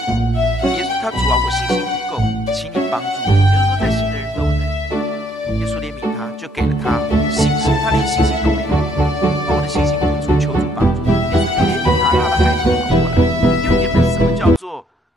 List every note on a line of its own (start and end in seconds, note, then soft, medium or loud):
0.09 0.51 A#1 medium
0.09 0.52 A#2 medium
0.35 0.60 E5 medium
0.62 0.71 F#3 soft
0.62 0.71 C#4 soft
0.62 0.72 F#4 soft
0.62 0.71 C#5 soft
0.62 0.88 F#5 medium
0.89 0.97 G5 medium
1.14 1.57 B1 medium
1.14 1.57 B2 medium
1.14 1.50 B5 medium
1.51 1.85 G5 medium
1.68 1.77 F#3 soft
1.68 1.77 D4 soft
1.68 1.77 F#4 soft
1.68 1.76 B4 soft
1.86 2.21 F#5 medium
2.21 2.63 A1 medium
2.21 2.63 A2 medium
2.47 2.55 D5 medium
2.75 2.83 F#3 soft
2.75 2.83 C#4 soft
2.75 2.83 F#4 soft
2.75 2.83 C#5 soft
2.75 3.00 E5 medium
3.00 3.26 F#5 medium
3.27 3.70 G1 medium
3.27 3.70 G2 soft
3.27 3.35 D3 soft
3.27 3.35 D4 soft
3.27 3.36 G4 soft
3.27 3.36 B4 soft
3.27 3.81 G5 medium
3.80 4.24 A1 soft
3.80 4.24 A2 soft
3.80 3.90 A3 soft
3.80 3.90 C#4 soft
3.80 3.89 G4 soft
3.80 3.89 A4 soft
3.80 4.35 E5 medium
4.36 4.80 D2 soft
4.36 4.80 D3 soft
4.36 4.91 E5 medium
4.91 5.00 A3 soft
4.91 5.00 D4 soft
4.91 5.00 F#4 soft
4.91 4.99 A4 soft
4.91 6.32 D5 soft
5.48 5.92 A1 soft
5.48 5.92 A2 soft
6.03 6.12 A3 soft
6.03 6.12 D4 soft
6.03 6.11 F#4 soft
6.03 6.11 A4 soft
6.57 6.68 D2 soft
6.57 6.68 D3 soft
6.57 6.67 A3 soft
6.57 6.67 D4 soft
6.57 6.65 F#4 soft
6.57 6.65 A4 soft
6.85 6.95 D2 soft
6.85 6.94 D3 soft
6.85 6.95 A3 soft
6.85 6.95 D4 soft
6.85 6.93 F#4 soft
6.85 6.93 A4 soft
6.85 7.10 D5 soft
7.11 7.21 D2 soft
7.11 7.20 D3 soft
7.11 7.19 A3 soft
7.11 7.20 D4 soft
7.11 7.19 F#4 soft
7.11 7.19 A4 soft
7.11 7.38 E5 medium
7.37 7.46 D2 soft
7.37 7.46 D3 soft
7.37 7.47 A3 soft
7.37 7.47 D4 soft
7.37 7.45 F#4 soft
7.37 7.46 A4 soft
7.37 7.65 F#5 medium
7.65 7.73 C#2 soft
7.65 7.74 C#3 soft
7.65 7.73 A3 soft
7.65 7.73 E4 soft
7.65 7.73 A4 soft
7.65 8.00 A5 medium
7.91 7.99 C#2 soft
7.91 8.00 C#3 soft
7.91 8.00 A3 soft
7.91 7.99 E4 soft
7.91 8.00 E4 soft
7.91 7.99 A4 soft
7.99 8.35 F#5 medium
8.18 8.26 C#2 soft
8.18 8.26 C#3 soft
8.18 8.26 A3 soft
8.18 8.26 E4 soft
8.18 8.26 A4 soft
8.34 8.70 E5 soft
8.44 8.52 C#2 soft
8.44 8.52 C#3 soft
8.44 8.52 A3 soft
8.44 8.52 E4 soft
8.44 8.53 E4 soft
8.44 8.53 A4 soft
8.69 8.79 D2 soft
8.69 8.78 D3 soft
8.69 8.78 F#3 soft
8.69 8.77 D4 soft
8.69 8.79 F#4 soft
8.69 8.79 A4 soft
8.69 10.51 D5 medium
8.96 9.04 D2 soft
8.96 9.05 D3 soft
8.96 9.04 F#3 soft
8.96 9.04 D4 soft
8.96 9.07 F#4 soft
8.96 9.07 A4 soft
9.21 9.31 D2 soft
9.21 9.31 D3 soft
9.21 9.29 F#3 soft
9.21 9.30 D4 soft
9.21 9.31 F#4 soft
9.21 9.31 A4 soft
9.49 9.57 D2 soft
9.49 9.58 D3 soft
9.49 9.57 F#3 soft
9.49 9.57 D4 soft
9.49 9.57 F#4 soft
9.49 9.57 A4 soft
9.74 9.84 D2 soft
9.74 9.84 D3 soft
9.74 9.82 F#3 soft
9.74 9.82 D4 soft
9.74 9.83 F#4 soft
9.74 9.83 A4 soft
10.01 10.10 D2 soft
10.01 10.10 D3 soft
10.01 10.09 F#3 soft
10.01 10.09 D4 soft
10.01 10.09 F#4 soft
10.01 10.09 A4 soft
10.28 10.37 D2 soft
10.28 10.37 D3 medium
10.28 10.36 F#3 soft
10.28 10.36 D4 soft
10.28 10.36 F#4 soft
10.28 10.36 A4 soft
10.54 10.62 D2 soft
10.54 10.63 D3 soft
10.54 10.63 F#3 soft
10.54 10.63 D4 soft
10.54 10.62 F#4 soft
10.54 10.63 A4 soft
10.80 10.89 E1 soft
10.80 10.90 E2 medium
10.80 10.89 G3 soft
10.80 10.89 B3 soft
10.80 10.88 E4 soft
10.80 10.88 G4 soft
11.07 11.15 E1 soft
11.07 11.15 E2 soft
11.07 11.16 G3 soft
11.07 11.15 B3 soft
11.07 11.16 E4 soft
11.07 11.15 G4 soft
11.07 11.32 E5 medium
11.33 11.41 E1 soft
11.33 11.42 E2 soft
11.33 11.41 G3 soft
11.33 11.41 B3 soft
11.33 11.42 E4 soft
11.33 11.42 G4 soft
11.33 11.60 F#5 medium
11.59 11.68 E1 soft
11.59 11.68 E2 soft
11.59 11.68 G3 soft
11.59 11.68 B3 soft
11.59 11.68 E4 soft
11.59 11.68 G4 soft
11.59 11.86 G5 medium
11.85 11.93 D#2 medium
11.85 11.94 D#2 medium
11.85 11.94 F#3 soft
11.85 11.94 B3 soft
11.85 11.94 F#4 soft
11.85 11.94 B4 soft
11.85 12.21 B5 medium
12.12 12.20 D#2 soft
12.12 12.21 D#2 soft
12.12 12.21 F#3 soft
12.12 12.21 B3 soft
12.12 12.21 F#4 soft
12.12 12.20 B4 soft
12.19 12.55 G5 medium
12.38 12.46 D#2 soft
12.38 12.47 D#2 medium
12.38 12.47 F#3 soft
12.38 12.47 B3 soft
12.38 12.48 F#4 soft
12.38 12.48 B4 soft
12.57 12.91 F#5 medium
12.65 12.73 D#2 medium
12.65 12.73 D#2 soft
12.65 12.73 F#3 soft
12.65 12.73 B3 soft
12.65 12.73 F#4 soft
12.65 12.73 B4 soft
12.90 12.99 E1 medium
12.90 12.99 E2 medium
12.90 12.98 G3 soft
12.90 12.98 B3 soft
12.90 12.99 E4 soft
12.90 12.99 B4 medium
12.90 14.56 E5 medium
13.16 13.24 E1 medium
13.16 13.25 E2 soft
13.16 13.24 G3 soft
13.16 13.25 B3 soft
13.16 13.25 E4 soft
13.16 13.24 B4 soft
13.42 13.50 E1 soft
13.42 13.51 E2 soft
13.42 13.51 G3 soft
13.42 13.50 B3 soft
13.42 13.51 E4 soft
13.42 13.51 B4 soft
13.68 13.76 E1 soft
13.68 13.77 E2 medium
13.68 13.77 G3 soft
13.68 13.77 B3 soft
13.68 13.77 E4 soft
13.68 13.78 B4 soft
13.95 14.03 E1 medium
13.95 14.03 E2 medium
13.95 14.03 G3 soft
13.95 14.03 B3 soft
13.95 14.03 E4 medium
13.95 14.04 B4 medium
14.20 14.28 E1 medium
14.20 14.28 E2 medium
14.20 14.28 G3 soft
14.20 14.28 B3 soft
14.20 14.28 E4 medium
14.20 14.28 B4 medium
14.46 14.55 E1 medium
14.46 14.54 E2 medium
14.46 14.55 G3 medium
14.46 14.54 B3 soft
14.46 14.54 E4 medium
14.46 14.54 B4 medium